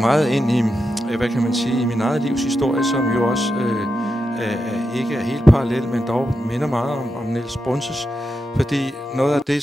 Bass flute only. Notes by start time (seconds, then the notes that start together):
Already playing: G#3
0.99 A#3
1.44 B3
1.57 A#3
1.70 B3
1.82 A#3
2.25 C#4
3.09 G#3
3.96 A#3
4.03 G#3
4.10 A#3
9.32 C#4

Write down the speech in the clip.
meget ind i, hvad kan man sige, i min eget livs historie, som jo også øh, er, ikke er helt parallel, men dog minder meget om, om Niels Brunses, fordi noget af det,